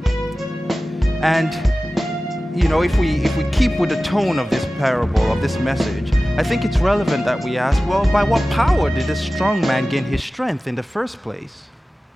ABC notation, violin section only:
X:1
M:4/4
L:1/16
Q:"Swing 16ths" 1/4=94
K:Ebm
V:1 name="Violin section"
c2 d2 z2 e z f2 e2 f2 z2 | z d e2 d2 e4 e2 d2 z2 | c2 d2 z2 e z f2 e2 f2 z2 | z d e2 d2 e4 e2 d2 z2 |]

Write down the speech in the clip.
And you know, if we, if we keep with the tone of this parable, of this message, I think it's relevant that we ask well, by what power did this strong man gain his strength in the first place?